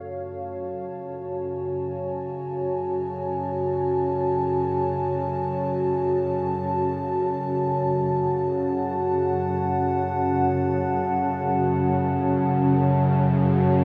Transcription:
Already playing: F#2 C#3 F#4 A4 C#5 F5 A5
1.07 G#5
8.08 F#5

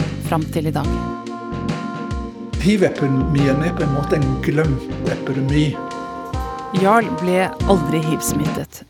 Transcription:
Already playing: C4 D#4 C5
0.00 G1, snare
0.25 snare
0.42 ride
0.84 A#1 A#3 C#4 F4 A#4, kick, ride
1.27 F4, ride
1.51 F1 G#3 A#3 C#4, snare
1.69 F4, snare, ride
1.94 snare
2.11 kick, ride
2.53 kick, ride
2.78 ride
2.95 F4, ride
3.20 D#2, kick
3.38 A#1 G4, snare, ride
3.80 G4, ride
4.22 C2 C4 D#4 G4, kick, ride
4.64 kick, ride
4.89 G1 C4 D#4 C5, snare
5.06 snare, ride
5.32 snare
5.49 kick, ride
5.75 F4
5.91 ride
6.33 C4, kick, ride
6.59 ride
6.76 snare, ride
7.01 D#4, snare
7.18 ride
7.60 A#1 A#3 C#4 F4, kick, ride
8.03 F4, ride
8.27 F1 G#3 A#3 C#4, snare
8.45 F4, snare, ride

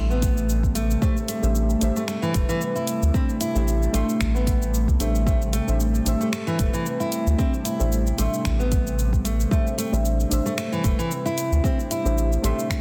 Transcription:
Already playing: A1 C3 G3 A3 D4 G4 C5 E5 C6
0.10 B3, shaker
0.22 kick, closed hi-hat, shaker
0.37 shaker
0.49 shaker
0.63 kick, shaker
0.75 A3, closed hi-hat, shaker
0.91 shaker
1.01 A3 D4 G4 C5 E5, kick, shaker
1.17 shaker
1.28 A3, closed hi-hat, shaker
1.42 A1 A3 D4 G4 C5 E5, shaker
1.55 shaker
1.70 shaker
1.80 A1 A3 D4 G4 C5, closed hi-hat, shaker
1.84 E5
1.96 A3, shaker
2.08 A3, finger snap, shaker
2.22 E3, shaker
2.34 E1 A3, kick, closed hi-hat, shaker
2.49 E3, shaker
2.61 shaker
2.75 E4, shaker
2.87 closed hi-hat, shaker
3.03 D2, shaker
3.14 A3 C4 D4 G4 C5 E5, kick, shaker
3.29 shaker
3.41 E4, closed hi-hat, shaker
3.55 A1 A3 D4 G4 C5 E5, shaker
3.68 shaker
3.83 shaker
3.92 A1 A3 D4 G4 C6, closed hi-hat, shaker
3.96 E5
4.09 shaker
4.20 A1, finger snap, kick, shaker
4.35 B3, shaker
4.47 kick, closed hi-hat, shaker
4.62 shaker
4.74 shaker
4.88 C2, kick, shaker
5.00 A1 A3 D4 G4 C5 E5, closed hi-hat, shaker
5.15 shaker
5.26 A3 D4 G4 C5 E5, kick, shaker
5.42 shaker
5.53 A3, closed hi-hat, shaker
5.67 A1 A3 D4 G4 C5 E5, shaker
5.80 shaker
5.95 shaker
6.04 A1 A3 D4 G4 C5 E5, closed hi-hat, shaker
6.21 A3, shaker
6.33 A3, finger snap, shaker
6.47 E3, shaker
6.59 E1 A3, kick, closed hi-hat, shaker
6.73 E3, shaker
6.86 shaker
7.00 E4, shaker
7.12 closed hi-hat, shaker
7.27 D2, shaker
7.38 A3 C4 D4 G4 C5 E5, kick, shaker
7.54 shaker
7.65 E4, closed hi-hat, shaker
7.79 A1 A3 D4 G4 C5 E5, shaker
7.92 shaker
8.07 shaker
8.17 A1 A3 D4 G4 E5 C6, closed hi-hat, shaker
8.34 shaker
8.45 A1, finger snap, kick, shaker
8.59 B3, shaker
8.72 kick, closed hi-hat, shaker
8.87 shaker
8.99 shaker
9.13 kick, shaker
9.25 A3, closed hi-hat, shaker
9.40 shaker
9.51 A3 D4 G4 C5 E5, kick, shaker
9.67 shaker
9.78 A3, closed hi-hat, shaker
9.92 A1 A3 D4 G4 C5 E5, shaker
10.05 shaker
10.20 shaker
10.29 A1 A3 D4 G4 C5, closed hi-hat, shaker
10.33 E5
10.46 A3, shaker
10.58 A3, finger snap, shaker
10.72 E3, shaker
10.84 E1 A3, kick, closed hi-hat, shaker
10.99 E3, shaker
11.11 shaker
11.26 E4, shaker
11.38 closed hi-hat, shaker
11.52 D2, shaker
11.63 A3 C4 D4 G4 C5 E5, kick, shaker
11.80 shaker
11.91 E4, closed hi-hat, shaker
12.04 A1 A3 D4 G4 C5 E5, shaker
12.18 shaker
12.33 shaker
12.42 A1 A3 D4 G4 E5 C6, closed hi-hat, shaker
12.59 shaker
12.70 finger snap, kick, shaker

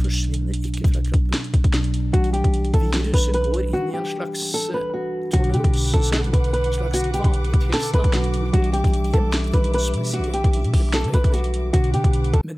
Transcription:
Already playing: B1 B2 F#3 D4
0.04 closed hi-hat
0.14 closed hi-hat
0.24 closed hi-hat
0.34 closed hi-hat
0.54 closed hi-hat
0.64 closed hi-hat
0.74 closed hi-hat
0.84 B1, kick, closed hi-hat
0.94 closed hi-hat
1.05 closed hi-hat
1.14 B1, kick, closed hi-hat
1.33 snare, closed hi-hat
1.44 closed hi-hat
1.54 B1, kick, closed hi-hat
1.64 B1, kick, closed hi-hat
1.73 B2 F#3 D4, snare, closed hi-hat
1.84 closed hi-hat
1.94 closed hi-hat
2.12 B1 E3 G3 D4 F#4, kick, closed hi-hat
2.24 closed hi-hat
2.33 G4, closed hi-hat
2.44 B1, kick, closed hi-hat
2.54 closed hi-hat
2.64 closed hi-hat
2.73 B1 A4, kick, closed hi-hat
2.93 snare, closed hi-hat
3.04 closed hi-hat
3.14 B1 B4, kick, closed hi-hat
3.24 closed hi-hat
3.34 B4, closed hi-hat
3.44 closed hi-hat
3.54 closed hi-hat
3.73 F#4
3.94 G4
4.54 A4
4.74 B4
4.94 F#4
5.33 B1 B2 D3 D4 F#4 B4 F#5 D6, kick, closed hi-hat
5.44 closed hi-hat
5.54 D3 G4, closed hi-hat
5.64 B1, kick, closed hi-hat
5.74 closed hi-hat
5.84 closed hi-hat
5.93 B1 A4, kick, closed hi-hat
6.13 snare, closed hi-hat
6.24 A1, closed hi-hat
6.33 B1 B4, kick, closed hi-hat
6.44 closed hi-hat
6.53 B4, closed hi-hat
6.64 closed hi-hat
6.74 closed hi-hat
6.94 F#4, closed hi-hat
7.04 closed hi-hat
7.14 G4, closed hi-hat
7.24 B1, kick, closed hi-hat
7.34 closed hi-hat
7.44 closed hi-hat
7.54 B1, kick, closed hi-hat
7.73 A4, snare, closed hi-hat
7.84 closed hi-hat
7.94 B1 B4, kick, closed hi-hat
8.04 B1, kick, closed hi-hat
8.13 B2 F#3 D4 F#4, snare, closed hi-hat
8.24 closed hi-hat
8.34 closed hi-hat
8.53 B1 E3 G3 D4 F#4 E5, kick, closed hi-hat
8.64 closed hi-hat
8.73 G4, closed hi-hat
8.84 B1, kick, closed hi-hat
8.93 closed hi-hat
9.04 closed hi-hat
9.13 B1 A4, kick, closed hi-hat
9.33 snare, closed hi-hat
9.44 closed hi-hat
9.54 B1 B4, kick, closed hi-hat
9.64 closed hi-hat
9.74 B4, closed hi-hat
9.84 closed hi-hat
9.94 B2, closed hi-hat
10.13 F#4, closed hi-hat
10.19 B1
10.24 closed hi-hat
10.34 G4, closed hi-hat
10.44 B1, kick, closed hi-hat
10.53 closed hi-hat
10.64 B2, closed hi-hat
10.74 B1, kick, open hi-hat
10.93 A4, snare, closed hi-hat
11.04 D3, closed hi-hat
11.14 B1 B4, kick, closed hi-hat
11.24 B1, kick, closed hi-hat
11.34 F#4, closed hi-hat
11.44 closed hi-hat
11.54 closed hi-hat
11.73 B1 B2 D3 D4 F#4 B4 F#5 D6, kick, closed hi-hat
11.84 closed hi-hat
11.94 D3 G4, closed hi-hat
12.04 B1, kick, closed hi-hat
12.13 closed hi-hat
12.24 closed hi-hat
12.33 B1 A4, kick, closed hi-hat

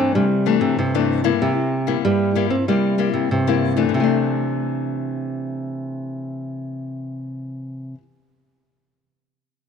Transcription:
Already playing: G2 E3 A3 C4 D4
0.15 C3 G3
0.46 E3 A3 D4
0.61 C3
0.79 G2 C3
0.95 E3 A3 D4
1.24 G3 A#3 E4
1.42 C3
1.87 G3 A#3 E4
2.05 G2 G3
2.35 G3 A#3 E4
2.50 C4
2.68 C3 G3 A#3 E4
2.98 G3 A#3 E4
3.14 C3
3.31 G2 C3
3.47 G3 A#3 E4
3.77 E3 A3 D4
3.89 C3
3.94 C3 E3
4.00 A3 D4

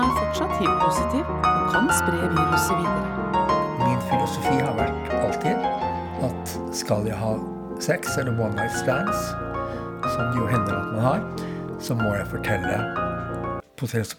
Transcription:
0.03 D#2 C6
0.10 C#6
0.16 D#5 C6
0.35 D#3 F#3 F#4
0.50 F5 C#6
0.66 D#3 F#3 F#4 F#5 D#6
0.80 C#5 A#5
0.96 D#2 D#5 C6
1.28 D#3 F#3 F#4
1.44 F#5 D#6
1.60 D#3 F#3 F#4
1.74 A#5 F#6
1.89 F2 A5 F6
2.21 D#3 A3 F4
2.36 F#5 D#6
2.52 D#3 A3 F4 A5 F6
2.69 F5 C#6
2.84 C2 D#5 C6
3.17 D#3 A3 F4
3.34 C#5 A#5
3.49 D#3 A3 F4 D#5 C6
3.80 F#2 C#5 A#5
4.11 D#3 A#3 C#4 C5 G#5
4.45 D#3 A#3 C#4 A#4 F#5
4.78 D#2 G#4 F5
5.10 F#3 A#3 C4 F#4 D#5
5.28 G#4 F5
5.44 F#3 A#3 C4 A#4 F#5
5.64 C5 G#5
5.81 F2 C5 A5
6.17 F3 A3 C4
6.54 F3 A3 C4
6.92 C2
7.30 F3 A3 C4
7.69 F3 A3 C4
8.06 A#0 A#1 F5 F6
8.41 F3 A#3 C#4
8.58 G#5 G#6
8.74 F3 A#3 C#4 F#5 F#6
8.92 F5 F6
9.07 A#0 A#1 D#5 D#6
9.39 F3 A#3 C#4
9.54 C#5 C#6
9.73 F3 A#3 C#4
10.03 F1 F2 D#5 D#6
10.19 F5 F6
10.37 F3 A3 D#4 C5 C6
10.53 D#5 D#6
10.70 F3 A3 D#4 F5 F6
11.03 F1 F2
11.36 F3 A3 D#4
11.70 F3 A3 D#4
12.00 A#0 A#1 F5 F6
12.32 F3 A#3 C#4
12.47 G#5 G#6
12.64 F3 A#3 C#4 F#5 F#6
12.79 F5 F6
12.96 A#0 A#1 D#5 D#6
13.29 F3 A#3 C#4
13.44 C#5 C#6

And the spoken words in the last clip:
er fortsatt hiv-positiv og kan spre viruset videre. Min filosofi har vært alltid at skal jeg ha sex eller one night stands, som det jo hender at man har, så må jeg fortelle potensielle